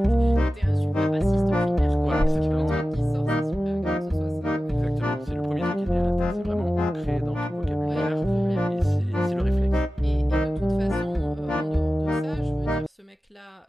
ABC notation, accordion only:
X:1
M:2/4
L:1/8
Q:"Swing" 1/4=102
K:Eb
V:1 name="Accordion"
z [G,CE] z [G,CE] | z [F,B,D] z [F,B,D] | z [G,B,E] z [G,B,E] | z [G,B,E] z [G,B,E] |
z [F,B,D] z [F,B,D] | z [F,A,C] z [F,A,C] | z [F,B,D] z [F,B,D] | z [F,B,D] z [F,B,D] |
z [G,CE] z [G,CE] | z [F,B,D] z [F,B,D] | z [G,B,E] z [G,B,E] |]